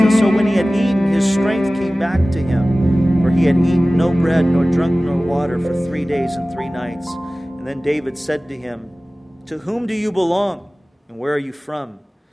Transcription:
0, 0, Header, 1, 3, 480
1, 0, Start_track
1, 0, Key_signature, -1, "major"
1, 0, Tempo, 1530612
1, 671, Time_signature, 4, 2, 24, 8
1, 1630, Tempo, 1558442
1, 3572, End_track
2, 0, Start_track
2, 0, Title_t, "Grand piano"
2, 0, Program_c, 0, 0
2, 0, Control_c, 0, 64, 127
2, 0, Note_on_c, 0, 43, 36
2, 0, Note_on_c, 0, 55, 31
2, 0, Note_on_c, 0, 60, 33
2, 0, Note_on_c, 0, 64, 35
2, 171, Note_off_c, 0, 55, 0
2, 171, Note_off_c, 0, 60, 0
2, 171, Note_off_c, 0, 64, 0
2, 182, Note_on_c, 0, 55, 31
2, 182, Note_on_c, 0, 60, 33
2, 184, Note_on_c, 0, 64, 36
2, 413, Note_off_c, 0, 55, 0
2, 413, Note_off_c, 0, 60, 0
2, 414, Note_off_c, 0, 64, 0
2, 426, Note_on_c, 0, 55, 33
2, 426, Note_on_c, 0, 60, 29
2, 426, Note_on_c, 0, 64, 34
2, 659, Note_off_c, 0, 55, 0
2, 659, Note_off_c, 0, 60, 0
2, 659, Note_off_c, 0, 64, 0
2, 670, Note_on_c, 0, 29, 39
2, 679, Control_c, 0, 64, 0
2, 680, Note_off_c, 0, 43, 0
2, 755, Control_c, 0, 64, 127
2, 774, Note_on_c, 0, 36, 39
2, 882, Note_on_c, 0, 41, 38
2, 996, Note_on_c, 0, 48, 39
2, 1116, Note_on_c, 0, 53, 41
2, 1235, Note_on_c, 0, 57, 36
2, 1363, Note_on_c, 0, 60, 37
2, 1495, Note_on_c, 0, 65, 35
2, 1630, Note_on_c, 0, 69, 32
2, 1768, Note_on_c, 0, 72, 32
2, 1912, Note_on_c, 0, 77, 32
2, 2056, Note_on_c, 0, 81, 31
2, 2100, Note_off_c, 0, 29, 0
2, 2203, Note_off_c, 0, 36, 0
2, 2206, Note_on_c, 0, 84, 30
2, 2309, Note_off_c, 0, 41, 0
2, 2421, Note_off_c, 0, 48, 0
2, 2538, Note_off_c, 0, 53, 0
2, 2656, Note_off_c, 0, 57, 0
2, 2781, Note_off_c, 0, 60, 0
2, 2910, Note_off_c, 0, 65, 0
2, 3034, Note_off_c, 0, 69, 0
2, 3034, Note_off_c, 0, 72, 0
2, 3034, Note_off_c, 0, 81, 0
2, 3034, Note_off_c, 0, 84, 0
2, 3035, Note_off_c, 0, 77, 0
2, 3280, Control_c, 0, 64, 0
2, 3572, End_track
3, 0, Start_track
3, 0, Title_t, "Cello"
3, 0, Program_c, 1, 42
3, 0, Note_on_c, 1, 57, 76
3, 180, Note_on_c, 1, 55, 52
3, 185, Note_off_c, 1, 57, 0
3, 663, Note_off_c, 1, 55, 0
3, 665, Note_on_c, 1, 53, 56
3, 2096, Note_off_c, 1, 53, 0
3, 3572, End_track
0, 0, End_of_file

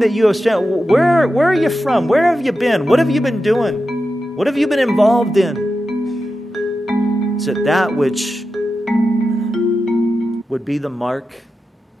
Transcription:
0, 0, Header, 1, 2, 480
1, 0, Start_track
1, 0, Tempo, 665188
1, 645, Time_signature, 3, 2, 24, 8
1, 7520, End_track
2, 0, Start_track
2, 0, Title_t, "Marimba"
2, 0, Program_c, 0, 12
2, 0, Note_on_c, 0, 56, 69
2, 0, Note_on_c, 0, 59, 61
2, 406, Note_off_c, 0, 59, 0
2, 407, Note_on_c, 0, 68, 59
2, 618, Note_off_c, 0, 56, 0
2, 645, Note_on_c, 0, 49, 70
2, 645, Note_on_c, 0, 59, 73
2, 646, Note_off_c, 0, 68, 0
2, 1123, Note_on_c, 0, 68, 72
2, 1126, Note_off_c, 0, 59, 0
2, 1362, Note_on_c, 0, 59, 64
2, 1365, Note_off_c, 0, 68, 0
2, 1845, Note_off_c, 0, 59, 0
2, 1846, Note_on_c, 0, 68, 63
2, 2059, Note_off_c, 0, 49, 0
2, 2075, Note_on_c, 0, 59, 75
2, 2087, Note_off_c, 0, 68, 0
2, 2090, Note_on_c, 0, 49, 67
2, 2562, Note_off_c, 0, 59, 0
2, 2562, Note_on_c, 0, 68, 73
2, 2804, Note_on_c, 0, 59, 64
2, 2805, Note_off_c, 0, 68, 0
2, 3286, Note_off_c, 0, 59, 0
2, 3287, Note_on_c, 0, 68, 64
2, 3501, Note_off_c, 0, 49, 0
2, 3525, Note_on_c, 0, 59, 81
2, 3527, Note_off_c, 0, 68, 0
2, 3530, Note_on_c, 0, 56, 64
2, 4006, Note_off_c, 0, 59, 0
2, 4009, Note_on_c, 0, 68, 73
2, 4247, Note_on_c, 0, 59, 65
2, 4248, Note_off_c, 0, 68, 0
2, 4724, Note_on_c, 0, 68, 72
2, 4727, Note_off_c, 0, 59, 0
2, 4939, Note_off_c, 0, 56, 0
2, 4965, Note_off_c, 0, 68, 0
2, 4965, Note_on_c, 0, 59, 86
2, 4972, Note_on_c, 0, 56, 79
2, 5445, Note_off_c, 0, 59, 0
2, 5451, Note_on_c, 0, 68, 86
2, 5688, Note_off_c, 0, 68, 0
2, 5692, Note_on_c, 0, 59, 62
2, 6163, Note_on_c, 0, 68, 73
2, 6168, Note_off_c, 0, 59, 0
2, 6378, Note_off_c, 0, 56, 0
2, 6403, Note_off_c, 0, 68, 0
2, 6403, Note_on_c, 0, 58, 86
2, 6406, Note_on_c, 0, 56, 75
2, 6883, Note_off_c, 0, 58, 0
2, 6883, Note_on_c, 0, 65, 79
2, 7123, Note_off_c, 0, 65, 0
2, 7127, Note_on_c, 0, 58, 67
2, 7520, Note_off_c, 0, 56, 0
2, 7520, Note_off_c, 0, 58, 0
2, 7520, End_track
0, 0, End_of_file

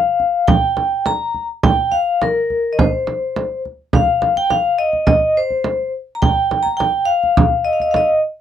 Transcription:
0, 0, Header, 1, 3, 480
1, 0, Start_track
1, 0, Tempo, 574163
1, 1358, Time_signature, 4, 2, 24, 8
1, 7030, End_track
2, 0, Start_track
2, 0, Title_t, "Vibraphone"
2, 0, Program_c, 0, 11
2, 0, Note_on_c, 0, 77, 95
2, 397, Note_on_c, 0, 79, 96
2, 417, Note_off_c, 0, 77, 0
2, 890, Note_on_c, 0, 82, 101
2, 892, Note_off_c, 0, 79, 0
2, 1220, Note_off_c, 0, 82, 0
2, 1366, Note_on_c, 0, 79, 104
2, 1602, Note_on_c, 0, 77, 83
2, 1610, Note_off_c, 0, 79, 0
2, 1848, Note_off_c, 0, 77, 0
2, 1862, Note_on_c, 0, 70, 77
2, 2280, Note_on_c, 0, 75, 51
2, 2286, Note_off_c, 0, 70, 0
2, 2329, Note_off_c, 0, 75, 0
2, 2335, Note_on_c, 0, 72, 70
2, 3015, Note_off_c, 0, 72, 0
2, 3302, Note_on_c, 0, 77, 92
2, 3627, Note_off_c, 0, 77, 0
2, 3655, Note_on_c, 0, 79, 91
2, 3767, Note_on_c, 0, 77, 82
2, 3772, Note_off_c, 0, 79, 0
2, 4001, Note_on_c, 0, 75, 76
2, 4012, Note_off_c, 0, 77, 0
2, 4226, Note_off_c, 0, 75, 0
2, 4236, Note_on_c, 0, 75, 81
2, 4486, Note_off_c, 0, 75, 0
2, 4492, Note_on_c, 0, 72, 67
2, 4933, Note_off_c, 0, 72, 0
2, 5141, Note_on_c, 0, 82, 74
2, 5199, Note_on_c, 0, 79, 96
2, 5200, Note_off_c, 0, 82, 0
2, 5540, Note_on_c, 0, 82, 92
2, 5570, Note_off_c, 0, 79, 0
2, 5658, Note_on_c, 0, 79, 86
2, 5673, Note_off_c, 0, 82, 0
2, 5897, Note_on_c, 0, 77, 87
2, 5916, Note_off_c, 0, 79, 0
2, 6391, Note_on_c, 0, 75, 58
2, 6401, Note_off_c, 0, 77, 0
2, 6461, Note_off_c, 0, 75, 0
2, 6462, Note_on_c, 0, 77, 58
2, 6530, Note_off_c, 0, 77, 0
2, 6534, Note_on_c, 0, 75, 58
2, 6599, Note_off_c, 0, 75, 0
2, 6613, Note_on_c, 0, 77, 56
2, 6657, Note_on_c, 0, 75, 76
2, 6672, Note_off_c, 0, 77, 0
2, 6857, Note_off_c, 0, 75, 0
2, 7030, End_track
3, 0, Start_track
3, 0, Title_t, "Frame drum"
3, 164, Note_on_c, 9, 64, 23
3, 248, Note_off_c, 9, 64, 0
3, 401, Note_on_c, 9, 64, 76
3, 485, Note_off_c, 9, 64, 0
3, 642, Note_on_c, 9, 64, 45
3, 725, Note_off_c, 9, 64, 0
3, 884, Note_on_c, 9, 64, 55
3, 967, Note_off_c, 9, 64, 0
3, 1123, Note_on_c, 9, 64, 23
3, 1206, Note_off_c, 9, 64, 0
3, 1366, Note_on_c, 9, 64, 79
3, 1450, Note_off_c, 9, 64, 0
3, 1605, Note_on_c, 9, 64, 23
3, 1689, Note_off_c, 9, 64, 0
3, 1853, Note_on_c, 9, 64, 54
3, 1936, Note_off_c, 9, 64, 0
3, 2091, Note_on_c, 9, 64, 22
3, 2175, Note_off_c, 9, 64, 0
3, 2331, Note_on_c, 9, 64, 70
3, 2414, Note_off_c, 9, 64, 0
3, 2568, Note_on_c, 9, 64, 44
3, 2652, Note_off_c, 9, 64, 0
3, 2812, Note_on_c, 9, 64, 52
3, 2896, Note_off_c, 9, 64, 0
3, 3055, Note_on_c, 9, 64, 20
3, 3138, Note_off_c, 9, 64, 0
3, 3286, Note_on_c, 9, 64, 71
3, 3370, Note_off_c, 9, 64, 0
3, 3527, Note_on_c, 9, 64, 50
3, 3611, Note_off_c, 9, 64, 0
3, 3646, Note_on_c, 9, 64, 23
3, 3730, Note_off_c, 9, 64, 0
3, 3765, Note_on_c, 9, 64, 53
3, 3848, Note_off_c, 9, 64, 0
3, 4122, Note_on_c, 9, 64, 22
3, 4206, Note_off_c, 9, 64, 0
3, 4238, Note_on_c, 9, 64, 68
3, 4322, Note_off_c, 9, 64, 0
3, 4601, Note_on_c, 9, 64, 21
3, 4684, Note_off_c, 9, 64, 0
3, 4718, Note_on_c, 9, 64, 51
3, 4802, Note_off_c, 9, 64, 0
3, 5203, Note_on_c, 9, 64, 67
3, 5287, Note_off_c, 9, 64, 0
3, 5444, Note_on_c, 9, 64, 49
3, 5528, Note_off_c, 9, 64, 0
3, 5567, Note_on_c, 9, 64, 22
3, 5651, Note_off_c, 9, 64, 0
3, 5687, Note_on_c, 9, 64, 58
3, 5770, Note_off_c, 9, 64, 0
3, 6046, Note_on_c, 9, 64, 21
3, 6130, Note_off_c, 9, 64, 0
3, 6162, Note_on_c, 9, 64, 78
3, 6246, Note_off_c, 9, 64, 0
3, 6518, Note_on_c, 9, 64, 24
3, 6602, Note_off_c, 9, 64, 0
3, 6639, Note_on_c, 9, 64, 59
3, 6723, Note_off_c, 9, 64, 0
3, 7030, End_track
0, 0, End_of_file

